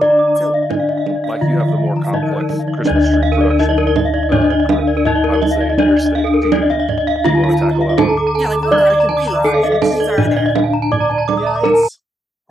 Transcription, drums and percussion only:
0.01 kendang low soft
0.18 kendang slap soft
0.54 kendang slap soft
0.71 kendang high soft
0.71 kendang low soft
0.89 kendang slap soft
1.06 kendang high soft
1.24 kendang slap soft
1.60 kendang slap soft
1.96 kendang slap soft
2.13 kendang high soft
2.13 kendang low soft
2.31 kendang slap soft
2.49 kendang high soft
2.49 kendang low soft
2.67 kendang slap soft
2.86 kendang high soft
3.22 kendang slap soft
3.60 kendang slap soft
3.78 kendang slap soft
3.96 kendang slap soft
3.96 kendang high medium
3.96 kendang low medium
4.14 kendang slap soft
4.33 kendang slap soft
4.33 kendang low medium
4.51 kendang slap soft
4.69 kendang high medium
5.05 kendang low medium
5.24 kendang slap soft
5.42 kendang high soft
5.79 kendang high soft
6.16 kendang slap soft
6.52 kendang slap soft
6.52 kendang high medium
6.71 kendang slap soft
6.89 kendang slap soft
6.89 kendang low medium
7.08 kendang slap soft
7.25 kendang slap soft
7.25 kendang low medium
7.44 kendang slap soft
7.98 kendang high medium
7.98 kendang low medium
8.72 kendang high medium
9.09 kendang slap soft
9.46 kendang slap soft
9.64 kendang slap soft
9.82 kendang slap soft
9.82 kendang high medium
9.82 kendang low medium
10.01 kendang slap soft
10.18 kendang slap soft
10.18 kendang low medium
10.37 kendang slap soft
10.56 kendang high medium
10.93 kendang low medium
11.11 kendang slap soft
11.29 kendang high soft
11.65 kendang high soft

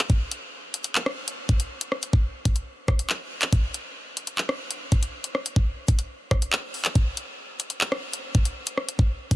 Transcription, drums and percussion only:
0.10 kick loud
0.10 closed hi-hat soft
0.31 closed hi-hat medium
0.74 closed hi-hat medium
0.84 closed hi-hat medium
0.95 clap loud
1.06 cross-stick loud
1.28 closed hi-hat medium
1.49 kick loud
1.49 closed hi-hat soft
1.60 closed hi-hat medium
1.81 closed hi-hat medium
1.92 cross-stick medium
2.03 closed hi-hat medium
2.13 kick loud
2.45 kick loud
2.45 closed hi-hat medium
2.56 closed hi-hat medium
2.88 kick loud
2.88 cross-stick medium
2.99 closed hi-hat medium
3.10 clap loud
3.42 clap medium
3.42 closed hi-hat medium
3.53 kick loud
3.53 closed hi-hat medium
3.74 closed hi-hat medium
4.17 closed hi-hat medium
4.27 closed hi-hat medium
4.38 clap loud
4.49 cross-stick loud
4.71 closed hi-hat medium
4.92 kick loud
4.92 closed hi-hat soft
5.03 closed hi-hat medium
5.24 closed hi-hat medium
5.35 cross-stick medium
5.46 closed hi-hat medium
5.56 kick loud
5.88 kick loud
5.88 closed hi-hat medium
5.99 closed hi-hat medium
6.31 kick loud
6.31 cross-stick medium
6.42 closed hi-hat medium
6.53 clap loud
6.74 open hi-hat soft
6.85 clap medium
6.85 closed hi-hat medium
6.95 kick loud
6.95 closed hi-hat soft
7.17 closed hi-hat medium
7.60 closed hi-hat medium
7.70 closed hi-hat medium
7.81 clap loud
7.92 cross-stick loud
8.13 closed hi-hat medium
8.35 kick loud
8.35 closed hi-hat soft
8.45 closed hi-hat medium
8.67 closed hi-hat medium
8.78 cross-stick medium
8.89 closed hi-hat medium
8.99 kick loud
9.31 kick loud
9.31 closed hi-hat medium

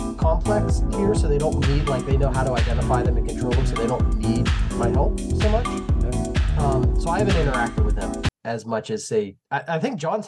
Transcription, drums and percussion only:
0.22 kick loud
0.45 open hi-hat loud
0.69 kick loud
0.93 open hi-hat medium
1.16 kick loud
1.40 open hi-hat loud
1.52 closed hi-hat medium
1.63 kick loud
1.63 clap loud
1.87 open hi-hat medium
1.87 high woodblock medium
1.99 closed hi-hat medium
2.11 kick loud
2.23 closed hi-hat soft
2.34 open hi-hat medium
2.47 closed hi-hat medium
2.57 kick loud
2.57 clap loud
2.70 closed hi-hat soft
2.82 open hi-hat medium
2.94 closed hi-hat medium
3.05 kick loud
3.29 open hi-hat loud
3.41 closed hi-hat medium
3.52 kick loud
3.52 clap loud
3.76 open hi-hat medium
3.76 high woodblock medium
3.88 closed hi-hat medium
4.00 kick loud
4.12 closed hi-hat medium
4.23 open hi-hat loud
4.36 closed hi-hat medium
4.46 kick loud
4.46 clap loud
4.59 closed hi-hat soft
4.71 open hi-hat medium
4.83 closed hi-hat medium
4.94 kick loud
5.18 open hi-hat loud
5.30 closed hi-hat medium
5.41 kick loud
5.41 clap loud
5.65 open hi-hat medium
5.65 high woodblock medium
5.77 closed hi-hat medium
5.89 kick loud
6.01 closed hi-hat medium
6.12 open hi-hat medium
6.25 closed hi-hat medium
6.36 kick loud
6.36 clap loud
6.48 closed hi-hat medium
6.60 open hi-hat medium
6.72 closed hi-hat medium
6.83 kick loud
6.96 closed hi-hat soft
7.07 open hi-hat loud
7.19 closed hi-hat medium
7.30 kick loud
7.30 clap loud
7.43 closed hi-hat soft
7.54 open hi-hat medium
7.54 high woodblock medium
7.66 closed hi-hat medium
7.78 kick loud
7.90 closed hi-hat medium
8.01 open hi-hat loud
8.14 closed hi-hat medium
8.24 kick loud
8.24 snare medium
8.24 clap loud

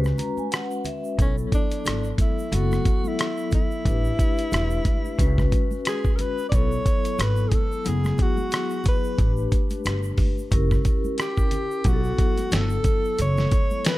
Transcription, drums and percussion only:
0.04 cross-stick soft
0.04 high conga medium
0.04 shaker soft
0.18 closed hi-hat medium
0.18 low conga medium
0.18 shaker soft
0.37 high conga medium
0.37 shaker soft
0.52 cross-stick loud
0.52 closed hi-hat medium
0.52 shaker medium
0.71 shaker soft
0.85 closed hi-hat medium
0.85 low conga medium
0.85 shaker soft
1.04 shaker soft
1.19 kick loud
1.19 closed hi-hat medium
1.19 shaker soft
1.38 shaker soft
1.52 kick medium
1.52 closed hi-hat medium
1.52 shaker soft
1.71 closed hi-hat soft
1.71 shaker soft
1.85 cross-stick loud
1.85 closed hi-hat loud
1.85 shaker medium
2.04 shaker soft
2.18 kick medium
2.18 closed hi-hat medium
2.18 high conga medium
2.18 low conga medium
2.18 shaker soft
2.39 shaker soft
2.53 closed hi-hat medium
2.53 high conga soft
2.53 shaker medium
2.72 cross-stick soft
2.72 high conga medium
2.72 shaker soft
2.85 kick medium
2.85 closed hi-hat medium
2.85 low conga medium
2.85 shaker soft
3.04 high conga medium
3.04 shaker soft
3.19 cross-stick loud
3.19 closed hi-hat medium
3.19 shaker medium
3.38 shaker soft
3.51 kick medium
3.51 closed hi-hat medium
3.51 low conga medium
3.51 shaker soft
3.71 shaker soft
3.85 kick loud
3.85 closed hi-hat medium
3.85 shaker medium
4.05 shaker soft
4.19 kick medium
4.19 closed hi-hat medium
4.19 shaker soft
4.38 closed hi-hat soft
4.38 shaker soft
4.52 cross-stick medium
4.52 closed hi-hat loud
4.52 shaker medium
4.70 shaker soft
4.85 kick medium
4.85 closed hi-hat medium
4.85 high conga medium
4.85 low conga medium
4.85 shaker soft
5.05 shaker soft
5.19 kick medium
5.19 closed hi-hat loud
5.19 high conga soft
5.19 shaker medium
5.38 kick medium
5.38 cross-stick soft
5.38 high conga medium
5.38 shaker soft
5.52 kick medium
5.52 closed hi-hat medium
5.52 low conga medium
5.52 shaker soft
5.71 high conga medium
5.71 shaker soft
5.85 cross-stick loud
5.85 closed hi-hat medium
5.85 shaker medium
6.04 kick medium
6.04 shaker soft
6.19 closed hi-hat medium
6.19 low conga medium
6.19 shaker soft
6.38 shaker soft
6.52 kick loud
6.52 closed hi-hat medium
6.52 shaker medium
6.72 shaker soft
6.86 kick medium
6.86 closed hi-hat medium
6.86 shaker soft
7.05 closed hi-hat soft
7.05 shaker soft
7.19 cross-stick loud
7.19 closed hi-hat loud
7.19 shaker medium
7.36 shaker soft
7.52 kick medium
7.52 closed hi-hat medium
7.52 high conga medium
7.52 low conga medium
7.52 shaker soft
7.72 shaker soft
7.85 closed hi-hat loud
7.85 high conga soft
7.85 shaker medium
8.04 cross-stick soft
8.04 high conga medium
8.04 shaker soft
8.18 kick medium
8.18 closed hi-hat medium
8.18 low conga medium
8.18 shaker soft
8.37 high conga medium
8.37 shaker soft
8.51 cross-stick loud
8.51 closed hi-hat medium
8.51 shaker medium
8.70 shaker soft
8.84 kick medium
8.84 closed hi-hat medium
8.84 low conga medium
8.84 shaker soft
9.04 shaker soft
9.18 kick loud
9.18 closed hi-hat medium
9.18 shaker medium
9.37 shaker soft
9.52 kick medium
9.52 closed hi-hat medium
9.52 shaker soft
9.70 closed hi-hat soft
9.70 high conga soft
9.70 shaker soft
9.84 cross-stick medium
9.84 closed hi-hat loud
9.84 shaker medium
10.03 shaker soft
10.18 kick medium
10.18 open hi-hat medium
10.18 high conga medium
10.18 low conga medium
10.18 shaker soft
10.38 shaker soft
10.51 kick medium
10.51 closed hi-hat medium
10.51 high conga soft
10.51 shaker medium
10.71 kick medium
10.71 cross-stick soft
10.71 high conga medium
10.71 shaker soft
10.85 kick medium
10.85 closed hi-hat medium
10.85 low conga medium
10.85 shaker soft
11.04 high conga medium
11.04 shaker soft
11.18 cross-stick loud
11.18 closed hi-hat medium
11.18 shaker medium
11.37 kick medium
11.37 shaker soft
11.51 closed hi-hat medium
11.51 low conga medium
11.51 shaker soft
11.71 shaker soft
11.84 kick loud
11.84 closed hi-hat medium
11.84 shaker medium
12.04 shaker soft
12.18 kick medium
12.18 closed hi-hat medium
12.18 shaker soft
12.38 closed hi-hat soft
12.38 high conga soft
12.38 shaker soft
12.52 snare loud
12.52 closed hi-hat loud
12.52 shaker medium
12.70 shaker soft
12.84 kick medium
12.84 closed hi-hat medium
12.84 low conga medium
12.84 shaker soft
13.05 shaker soft
13.18 closed hi-hat loud
13.18 shaker medium
13.37 snare soft
13.37 high conga medium
13.37 shaker soft
13.51 kick medium
13.51 closed hi-hat medium
13.51 low conga medium
13.51 shaker soft
13.71 high conga medium
13.71 shaker soft
13.85 snare loud
13.85 closed hi-hat medium
13.85 shaker medium

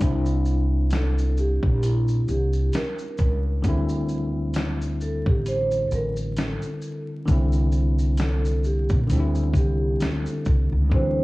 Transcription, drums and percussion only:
0.01 kick loud
0.01 closed hi-hat medium
0.01 shaker medium
0.26 shaker soft
0.45 shaker soft
0.91 snare loud
0.91 closed hi-hat medium
0.91 shaker medium
1.18 shaker medium
1.37 shaker soft
1.63 kick medium
1.83 closed hi-hat medium
1.83 shaker medium
2.08 shaker soft
2.28 shaker soft
2.53 shaker soft
2.73 snare loud
2.73 closed hi-hat medium
2.73 shaker medium
2.99 shaker soft
3.18 kick medium
3.18 shaker soft
3.64 kick loud
3.64 closed hi-hat medium
3.64 shaker medium
3.89 shaker soft
4.09 shaker soft
4.54 snare loud
4.54 closed hi-hat medium
4.54 shaker medium
4.82 shaker soft
5.01 shaker soft
5.26 kick medium
5.46 closed hi-hat medium
5.46 shaker medium
5.71 shaker soft
5.91 shaker soft
6.17 shaker soft
6.37 snare loud
6.37 closed hi-hat medium
6.37 shaker medium
6.62 shaker soft
6.82 shaker soft
7.28 kick loud
7.28 closed hi-hat medium
7.28 shaker medium
7.52 shaker soft
7.72 shaker soft
7.99 shaker soft
8.17 snare loud
8.17 closed hi-hat medium
8.17 shaker medium
8.45 shaker soft
8.64 shaker soft
8.89 kick medium
8.89 shaker soft
9.10 closed hi-hat medium
9.10 shaker medium
9.35 shaker soft
9.54 kick medium
9.54 shaker soft
10.00 snare loud
10.00 closed hi-hat medium
10.00 shaker medium
10.26 shaker soft
10.45 kick medium
10.45 shaker soft
10.91 kick loud

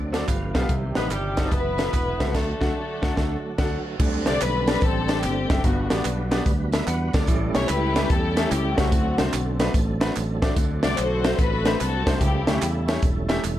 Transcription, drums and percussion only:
0.14 snare medium
0.14 closed hi-hat medium
0.14 tambourine medium
0.28 kick medium
0.28 clap medium
0.28 closed hi-hat medium
0.28 tambourine medium
0.55 kick medium
0.55 snare loud
0.55 closed hi-hat medium
0.55 tambourine medium
0.69 kick loud
0.69 closed hi-hat medium
0.69 tambourine medium
0.95 snare medium
0.95 closed hi-hat medium
0.95 tambourine soft
1.10 clap medium
1.10 closed hi-hat medium
1.10 tambourine loud
1.37 kick medium
1.37 snare loud
1.37 clap medium
1.37 closed hi-hat medium
1.37 tambourine medium
1.51 kick loud
1.51 closed hi-hat medium
1.51 tambourine medium
1.78 snare loud
1.78 closed hi-hat medium
1.78 tambourine medium
1.94 kick medium
1.94 clap medium
1.94 closed hi-hat medium
1.94 tambourine medium
2.20 kick medium
2.20 snare loud
2.20 closed hi-hat medium
2.20 tambourine soft
2.35 kick medium
2.35 snare loud
2.35 crash medium
2.61 kick loud
2.61 snare medium
3.03 kick loud
3.03 snare loud
3.17 kick medium
3.17 snare medium
3.58 kick loud
3.58 snare loud
3.58 crash medium
4.00 kick loud
4.00 crash loud
4.00 tambourine medium
4.26 snare medium
4.26 closed hi-hat medium
4.26 tambourine soft
4.41 clap loud
4.41 closed hi-hat medium
4.41 tambourine loud
4.67 snare loud
4.67 closed hi-hat medium
4.67 tambourine medium
4.81 kick loud
4.81 closed hi-hat medium
4.81 tambourine medium
5.08 snare loud
5.08 closed hi-hat medium
5.08 tambourine medium
5.23 clap medium
5.23 closed hi-hat loud
5.23 tambourine medium
5.50 kick loud
5.50 snare loud
5.50 closed hi-hat medium
5.50 tambourine medium
5.64 kick loud
5.64 closed hi-hat medium
5.64 tambourine medium
5.90 snare loud
5.90 closed hi-hat medium
5.90 tambourine medium
6.05 clap loud
6.05 closed hi-hat medium
6.05 tambourine loud
6.31 snare loud
6.31 closed hi-hat medium
6.31 tambourine medium
6.46 kick loud
6.46 closed hi-hat medium
6.46 tambourine medium
6.72 snare loud
6.72 closed hi-hat medium
6.72 tambourine medium
6.87 clap medium
6.87 closed hi-hat loud
6.87 tambourine medium
7.13 kick loud
7.13 snare loud
7.13 closed hi-hat medium
7.13 tambourine medium
7.27 kick loud
7.27 closed hi-hat loud
7.27 tambourine medium
7.54 snare loud
7.54 closed hi-hat medium
7.54 tambourine medium
7.69 clap loud
7.69 closed hi-hat medium
7.69 tambourine loud
7.96 snare loud
7.96 closed hi-hat medium
7.96 tambourine medium
8.10 kick loud
8.10 closed hi-hat medium
8.10 tambourine medium
8.37 snare loud
8.37 closed hi-hat medium
8.37 tambourine medium
8.52 clap medium
8.52 closed hi-hat loud
8.52 tambourine medium
8.78 kick loud
8.78 snare loud
8.78 closed hi-hat medium
8.78 tambourine medium
8.92 kick loud
8.92 closed hi-hat medium
8.92 tambourine medium
9.18 snare loud
9.18 closed hi-hat medium
9.18 tambourine medium
9.33 clap loud
9.33 closed hi-hat medium
9.33 tambourine loud
9.60 snare loud
9.60 closed hi-hat medium
9.60 tambourine medium
9.74 kick loud
9.74 closed hi-hat medium
9.74 tambourine medium
10.01 snare loud
10.01 closed hi-hat medium
10.01 tambourine medium
10.15 clap medium
10.15 closed hi-hat medium
10.15 tambourine medium
10.42 kick loud
10.42 snare loud
10.42 closed hi-hat medium
10.42 tambourine medium
10.56 kick loud
10.56 closed hi-hat loud
10.56 tambourine medium
10.83 snare loud
10.83 closed hi-hat medium
10.83 tambourine medium
10.97 clap loud
10.97 closed hi-hat medium
10.97 tambourine loud
11.24 snare loud
11.24 closed hi-hat medium
11.24 tambourine medium
11.39 kick loud
11.39 closed hi-hat medium
11.39 tambourine medium
11.65 snare loud
11.65 closed hi-hat medium
11.65 tambourine medium
11.80 clap medium
11.80 closed hi-hat loud
11.80 tambourine medium
12.07 kick loud
12.07 snare loud
12.07 closed hi-hat medium
12.07 tambourine medium
12.21 kick loud
12.21 closed hi-hat medium
12.21 tambourine medium
12.47 snare loud
12.47 closed hi-hat medium
12.47 tambourine medium
12.62 clap loud
12.62 closed hi-hat medium
12.62 tambourine loud
12.88 snare loud
12.88 closed hi-hat medium
12.88 tambourine medium
13.02 kick loud
13.02 closed hi-hat medium
13.02 tambourine medium
13.29 snare loud
13.29 closed hi-hat medium
13.29 tambourine medium
13.44 clap medium
13.44 closed hi-hat loud
13.44 tambourine medium

